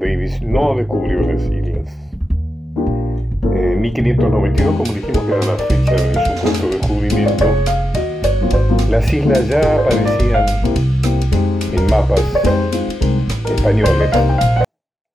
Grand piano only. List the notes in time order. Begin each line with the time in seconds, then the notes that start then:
0.52 C4 D#4 G4 G#4
0.92 C4 D#4 G4 G#4
1.19 B3 D4 F4 G#4
2.76 A#3 D4 F4 G4
3.43 A#3 C#4 F4 A4
4.18 A#3 D#4 E4 G#4
4.57 G#3 C4 D#4 G4
5.03 A#4
5.14 D#4 G#4
5.31 C5
5.59 A#4 D5
5.87 D#5
6.15 A4 F5
6.43 A3 C#4 D#4 G#4
7.12 G#3 C4 C#4 F4
7.26 C#5
7.41 G#4 C#5
7.67 F5
7.95 F#4 D#5
8.24 C#5
8.41 F#3 A#3 C4 F4
8.53 F#4 C5
8.69 F#3 A#3 C4 F4
9.25 G#3 A#3 D#4 F4
9.54 A#4
9.62 F4 G#4
9.78 C5
9.91 G#3 A#3 D#4 F4
10.05 D5
10.10 A#4
10.34 F5
10.64 A#3 C4 E4 G4
11.04 A#3 C4 E4 G4
11.32 G#3 C4 D#4 G4
11.77 A#4
12.17 G#4
12.35 C#5
12.43 G#3 C4 D#4 G4 G#4 C5
12.72 G#3 C4 D#4 F4
13.01 G#3 C4 D#4 A#4
13.45 D#4 G4 A#4
13.84 C5
14.00 D#5
14.12 A#3 C4 D#4 G4 A#4 C5 F5
14.29 G5
14.38 F5
14.56 D#5 F#5
14.60 C5